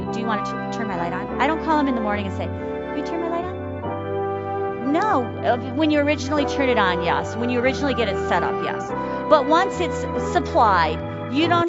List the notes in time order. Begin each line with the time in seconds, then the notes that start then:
Already playing: C3 G3 B3 E4 B4
0.04 C2 G3 B3 E4 G4
0.88 C2 B3 B4
1.28 D2 D3 F#3 A3 C4 D4 F#4 A4
1.33 A3 C4 F#4 A4
1.73 C4 C5
2.15 F#2 A3 A4
2.57 D2 A3 C4 F#4 A4
3.41 F#1
3.82 G1 G2 E3 G3 A#3 B3 D4 E4 F#4 G4
3.89 B3 G4
4.68 B1
5.11 G1
5.94 F#1
6.35 E1 E3 G3 B3 D4 E4 F4 B4 F#5
6.39 D4 G4
6.45 F#5
7.21 G1 A3 A4
7.63 E1 G3 B3 D4 G4
8.47 B1
8.88 C2 C3 E3 B3 C4 D4 E4 A4 B4
8.93 D4 E4 B4
9.74 E2
10.14 E2 E3 B3 D4 E4 G4
10.22 G#4
11.00 G#1
11.41 A1 A2 C3 G3 B3 C4 G4 A4 B4
11.45 E4 G4